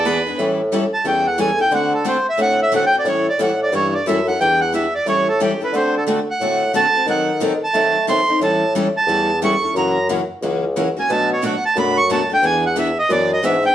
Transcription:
Already playing: E2 D5
0.05 E3 B3 D4 G#4 B4
0.27 B3 D4 G#4
0.38 A2 E3 G3 C#4 E4 A4
0.72 E3 G3 C#4 E4 A4
0.94 A5
1.04 E2 E3 G3 C#4 E4 A4 G5
1.27 F#5
1.38 E3 G3 C#4 E4 A4 G#5
1.58 C#4 E4 A4 G5
1.71 D3 A3 C4 F#4 A4 F#5
1.94 A4
2.04 D3 A3 C4 F#4 A4 C5
2.29 E5
2.38 A2 D3 A3 C4 F#4 A4 F#5
2.63 E5
2.72 D3 A3 C4 F#4 A4 F#5
2.86 G5
2.92 C4 F#4 A4
2.99 D5
3.04 A2 E3 G3 C#4 E4 A4 C#5
3.29 D5
3.38 A2 E3 G3 C#4 E4 A4 F#5
3.63 D5
3.72 G2 E3 G3 C#4 E4 A4 C#5
3.95 D5
4.06 F#2 E3 G3 C#4 E4 A4 E5
4.27 C#4 E4 A4 F#5
4.40 E2 E3 G3 B3 D4 E4 G4 B4 G5
4.61 F#5
4.72 E3 G3 B3 D4 E4 G4 B4 E5
4.95 D5
5.06 A2 E3 G3 C#4 E4 A4 C#5
5.29 A4
5.40 E3 G3 C#4 E4 G4 A4
5.61 C#4 E4 A4 B4
5.72 D3 A3 C4 F#4 A4 C5
5.97 A4
6.07 D3 A3 C4 F#4 A4
6.31 F#5
6.40 A2 D3 A3 C4 F#4 A4
6.73 D3 A3 C4 F#4 A4 A5
6.94 C4 F#4 A4
7.06 D#3 F#3 C4 D#4 A4
7.10 F#5
7.40 D#3 F#3 C4 D#4 A4
7.64 A5
7.74 D#3 F#3 A3 C4 D#4 A4
8.07 D#3 F#3 C4 D#4 A4 C6
8.28 C4 D#4 A4
8.40 A2 E3 G3 C#4 E4 A4 A5
8.75 E3 G3 C#4 E4 A4
8.97 A5
9.07 E2 E3 G3 C#4 E4 A4
9.42 E3 G3 C#4 E4 A4 C#6
9.62 C#4 E4 A4
9.74 F#2 C#3 E3 F#3 A#3 C#4 E4 F#4 A#4 A#5
10.09 C#3 E3 F#3 A#3 C#4 E4 F#4 A#4
10.42 C#2 C#3 E3 F#3 A#3 C#4 E4 F#4 A#4
10.76 C#3 E3 F#3 A#3 C#4 E4 F#4 A#4
10.97 A#3 C#4 F#4 G#5
11.09 B2 F#3 A3 D4 F#4 B4 A5
11.33 C#5
11.42 B2 F#3 A3 D4 F#4 B4
11.46 F#5
11.66 A5
11.76 F#2 B2 F#3 A3 D4 F#4 B4 B5
11.97 C#6
12.10 B2 F#3 A3 D4 F#4 B4 A5
12.30 A3 D4 F#4
12.34 G5
12.42 E2 E3 B3 D4 G#4 B4 G#5
12.67 F#5
12.76 E3 B3 D4 G#4 B4 E5
12.99 D#5
13.09 F#2 E3 B3 D4 G#4 B4 D5
13.33 D#5
13.43 G#2 E3 B3 D4 G#4 B4 E5
13.63 B3 D4 G#4 G5

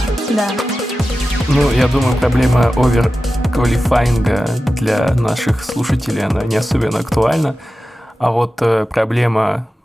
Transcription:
Already playing: B3
0.08 G#1 G#4, closed hi-hat, percussion blips
0.18 D#4 G#4, closed hi-hat, ride
0.28 G#4, closed hi-hat, percussion blips
0.38 G#5, open hi-hat
0.49 G#3 G#4, closed hi-hat
0.59 G#4, clap, closed hi-hat, ride, percussion blips
0.69 G#3 C#6, closed hi-hat
0.79 G#4, open hi-hat, percussion blips
0.89 A3 G#4, closed hi-hat
1.00 G#3 B3 D#4, kick, closed hi-hat, downlifter
1.06 G#4
1.10 G#1 G#3, closed hi-hat, percussion blips
1.20 G#1 G#3, open hi-hat
1.30 G#1 G#3, closed hi-hat
1.40 A3, kick, closed hi-hat, percussion blips
1.51 G#1 A3, closed hi-hat
1.61 G#1 G#3, open hi-hat, percussion blips
1.71 G#1, closed hi-hat
1.81 D#4, kick, closed hi-hat, percussion blips
1.91 G#1, closed hi-hat
2.02 G#2, open hi-hat
2.12 G#1 G#3, closed hi-hat, percussion blips
2.22 kick, closed hi-hat
2.32 B1 G#3, closed hi-hat, percussion blips
2.42 B1, open hi-hat
2.53 B1 A3, closed hi-hat, percussion blips
2.63 kick, closed hi-hat
2.73 G#1, closed hi-hat
2.83 G#1, open hi-hat, percussion blips
2.93 G#1, closed hi-hat
3.04 kick, closed hi-hat, percussion blips
3.14 G#1, closed hi-hat
3.24 G#1, open hi-hat, percussion blips
3.34 G#1, closed hi-hat
3.44 kick, closed hi-hat
3.55 G#1, closed hi-hat, percussion blips
3.65 G#1, open hi-hat
3.75 G#1, closed hi-hat, percussion blips
3.85 kick, closed hi-hat
3.95 G#1, closed hi-hat, percussion blips
4.06 G#1, open hi-hat
4.16 G#1, closed hi-hat
4.26 kick, closed hi-hat, percussion blips
4.36 closed hi-hat
4.47 open hi-hat, percussion blips
4.57 closed hi-hat
4.67 kick, closed hi-hat, percussion blips
4.77 closed hi-hat
4.87 open hi-hat
4.98 closed hi-hat, percussion blips
5.08 kick, closed hi-hat
5.18 closed hi-hat, percussion blips
5.28 open hi-hat
5.38 closed hi-hat, percussion blips
5.49 kick, closed hi-hat
5.59 closed hi-hat
5.69 open hi-hat, percussion blips
5.79 closed hi-hat
5.89 kick, closed hi-hat, percussion blips
6.00 closed hi-hat
6.10 open hi-hat, percussion blips
6.20 closed hi-hat
6.30 kick, closed hi-hat
6.40 closed hi-hat, percussion blips
6.51 open hi-hat
6.61 closed hi-hat, percussion blips
6.71 kick, closed hi-hat
6.81 closed hi-hat, percussion blips
6.91 open hi-hat
7.02 closed hi-hat
7.12 kick, closed hi-hat, percussion blips
7.22 closed hi-hat
7.32 open hi-hat, percussion blips
7.42 closed hi-hat

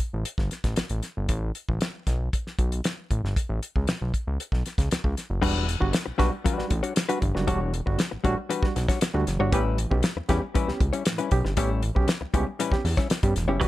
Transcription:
0.13 A1
0.25 closed hi-hat
0.38 G1, kick, snare
0.51 snare, closed hi-hat
0.64 A1, kick, snare, closed hi-hat
0.76 A1, snare, closed hi-hat
0.89 A1, closed hi-hat
1.03 snare, closed hi-hat
1.17 G1
1.29 A1, kick, closed hi-hat
1.55 closed hi-hat
1.69 A1, kick
1.81 snare, closed hi-hat
2.07 B1, kick, snare, closed hi-hat
2.33 kick, closed hi-hat
2.47 snare
2.59 B1, kick, closed hi-hat
2.72 closed hi-hat
2.84 snare, closed hi-hat
3.11 A1, kick, closed hi-hat
3.24 G1, snare
3.36 kick, closed hi-hat
3.49 A1
3.63 closed hi-hat
3.76 C#2, kick
3.87 B1, snare, closed hi-hat
4.02 B1
4.14 kick, closed hi-hat
4.27 C#2
4.40 closed hi-hat
4.52 B1, kick, snare
4.66 snare, closed hi-hat
4.78 C#2, kick, snare, closed hi-hat
4.91 C#2, snare, closed hi-hat
5.04 C#2, kick
5.17 snare, closed hi-hat
5.30 F#1
5.42 E1 G3 D4 F#4 B4, kick, crash
5.68 E3, closed hi-hat
5.80 G1 G3 D4 F#4, muted hollow-body jazz guitar stroke, kick
5.92 muted hollow-body jazz guitar stroke, snare, closed hi-hat
6.06 B1, muted hollow-body jazz guitar stroke
6.18 B1 G3 D4 F#4 B4, kick, snare, closed hi-hat
6.32 muted hollow-body jazz guitar stroke
6.44 E3 G3 D4 F#4 B4, kick, closed hi-hat
6.58 A1 G3 D4 F#4, snare
6.70 A1 D4 F#4, muted hollow-body jazz guitar stroke, kick, closed hi-hat
6.83 G3 D4 F#4 C#5, closed hi-hat
6.95 muted hollow-body jazz guitar stroke, snare, closed hi-hat
7.09 G3 D4 F#4 B4, closed hi-hat
7.22 G1 E3, kick, closed hi-hat
7.35 F#1 G3 D4 F#4, muted hollow-body jazz guitar stroke, snare
7.47 E1 G3 D4 F#4 C#5, kick, closed hi-hat
7.74 E3, closed hi-hat
7.86 G1 G3 D4 F#4, muted hollow-body jazz guitar stroke, kick
7.98 muted hollow-body jazz guitar stroke, snare, closed hi-hat
8.11 A1, muted hollow-body jazz guitar stroke
8.24 A1 G3 D4 F#4 C#5, kick, closed hi-hat
8.37 muted hollow-body jazz guitar stroke
8.49 E3 G3 D4 F#4 B4, closed hi-hat
8.63 B1 G3 D4 F#4, kick, snare
8.76 B1, muted hollow-body jazz guitar stroke, snare, closed hi-hat
8.88 G3 D4 F#4 C#5, kick, snare, closed hi-hat
9.01 muted hollow-body jazz guitar stroke, snare, closed hi-hat
9.14 D2 G3 D4 F#4, muted hollow-body jazz guitar stroke
9.27 F#1 E3, snare, closed hi-hat
9.39 G1 G3 D4 F#4 C#5
9.52 A1 G3 B3 C#4 E4 G4 B4, kick, closed hi-hat
9.78 A2 E3, closed hi-hat
9.90 B1 B3 C#4 G4, muted hollow-body jazz guitar stroke, kick
10.03 muted hollow-body jazz guitar stroke, snare, closed hi-hat
10.16 E2, muted hollow-body jazz guitar stroke
10.29 E2 G3 B3 C#4 E4 G4 B4, kick, snare, closed hi-hat
10.42 muted hollow-body jazz guitar stroke
10.54 A2 E3 G3 C#4 E4 B4, kick, closed hi-hat
10.67 C#2 B3 C#4 G4, snare
10.80 C#2 C#4 G4, muted hollow-body jazz guitar stroke, kick, closed hi-hat
10.93 G3 C#4 E4 C#5, closed hi-hat
11.05 A2 E3, muted hollow-body jazz guitar stroke, snare, closed hi-hat
11.18 G3 C#4 E4 B4, closed hi-hat
11.31 B1 B3 C#4 G4, kick, closed hi-hat
11.45 G1 C#4 G4, muted hollow-body jazz guitar stroke, snare
11.57 A1 G3 B3 C#4 E4 G4 C#5, kick, closed hi-hat
11.83 A2 E3, closed hi-hat
11.95 B1 B3 C#4 G4, muted hollow-body jazz guitar stroke, kick
12.08 muted hollow-body jazz guitar stroke, snare, closed hi-hat
12.21 C#2, muted hollow-body jazz guitar stroke
12.34 C#2 G3 B3 C#4 E4 G4 C#5, kick, closed hi-hat
12.47 muted hollow-body jazz guitar stroke
12.59 A2 E3 G3 C#4 E4 B4, closed hi-hat
12.72 E2 B3 C#4 G4, kick, snare
12.84 E2, muted hollow-body jazz guitar stroke, snare, open hi-hat
12.97 G3 C#4 E4 C#5, kick, snare, closed hi-hat
13.10 muted hollow-body jazz guitar stroke, snare, closed hi-hat
13.23 G2 B3 C#4 G4, muted hollow-body jazz guitar stroke, kick, closed hi-hat
13.36 E1 A2 E3, snare, closed hi-hat
13.48 F#1 G3 B3 C#4 E4 G4 C#5
13.60 E1 E3 G3 D4 F#4 B4, kick, closed hi-hat

